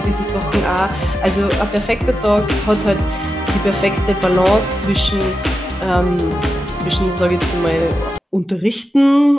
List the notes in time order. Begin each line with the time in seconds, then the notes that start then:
Already playing: D3 F3 G#3 F4
0.04 G#1 G#4, kick, closed hi-hat, cabasa
0.17 closed hi-hat
0.29 G#1, open hi-hat, cabasa
0.41 G#1, closed hi-hat, high tom, cabasa
0.53 D2 C5, kick, snare, clap, closed hi-hat, cabasa
0.66 D2, closed hi-hat
0.78 D2, open hi-hat, cabasa
0.90 D2, closed hi-hat, high tom, cabasa
1.02 D2 D5, kick, closed hi-hat, cabasa
1.15 kick, closed hi-hat
1.27 D2, snare, open hi-hat, cabasa
1.39 D2, closed hi-hat, cabasa
1.52 D1, kick, snare, clap, closed hi-hat, cabasa
1.64 closed hi-hat
1.76 D1, open hi-hat, cabasa
1.88 D1, closed hi-hat, cabasa
2.01 C2 D#3 G3 C4 F4 G4, kick, closed hi-hat, cabasa
2.13 closed hi-hat, high tom
2.25 C2 G4, open hi-hat, cabasa
2.38 C2, closed hi-hat, high tom, cabasa
2.50 C2, kick, snare, clap, closed hi-hat, cabasa
2.62 C2, closed hi-hat
2.74 G1 D#4, open hi-hat, cabasa
2.87 C2, closed hi-hat, high tom, cabasa
2.99 D#2 D#4, kick, closed hi-hat, cabasa
3.11 closed hi-hat
3.24 D#2, open hi-hat, cabasa
3.36 D#2, closed hi-hat, cabasa
3.48 C2 F4, kick, snare, clap, closed hi-hat, cabasa
3.61 closed hi-hat
3.73 C2, open hi-hat, cabasa
3.85 C2, closed hi-hat, cabasa
3.97 G1 G4, kick, closed hi-hat, cabasa
4.10 closed hi-hat
4.22 G1, clap, open hi-hat, cabasa
4.34 G1, closed hi-hat, high tom, cabasa
4.47 C2 C5, kick, snare, clap, closed hi-hat, cabasa
4.59 C2, closed hi-hat
4.71 C2, open hi-hat, cabasa
4.83 C2, closed hi-hat, high tom, cabasa
4.96 C2 D#5, kick, closed hi-hat, cabasa
5.08 kick, closed hi-hat
5.20 C2, snare, open hi-hat, cabasa
5.33 C2, closed hi-hat, cabasa
5.45 C2, kick, snare, clap, closed hi-hat, cabasa
5.57 closed hi-hat
5.70 C2, open hi-hat, cabasa
5.82 C2, closed hi-hat, cabasa
5.94 D2 D3 F3 G#3 F4 G4, kick, closed hi-hat, cabasa
6.07 closed hi-hat, high tom
6.19 D2 G#4, open hi-hat, cabasa
6.31 D2, closed hi-hat, high tom, cabasa
6.43 D2, kick, snare, clap, closed hi-hat, cabasa
6.56 D2, closed hi-hat
6.68 D1 F4, open hi-hat, cabasa
6.80 D2, closed hi-hat, high tom, cabasa
6.92 F2 F4, kick, closed hi-hat, cabasa
7.05 closed hi-hat
7.17 F2, open hi-hat, cabasa
7.30 F2, closed hi-hat, cabasa
7.42 D2 G4, kick, snare, clap, closed hi-hat, cabasa
7.54 closed hi-hat
7.66 D2, open hi-hat, cabasa
7.79 D2, closed hi-hat, cabasa
7.91 G#1 A#3 G#4, kick, closed hi-hat, cabasa
8.03 closed hi-hat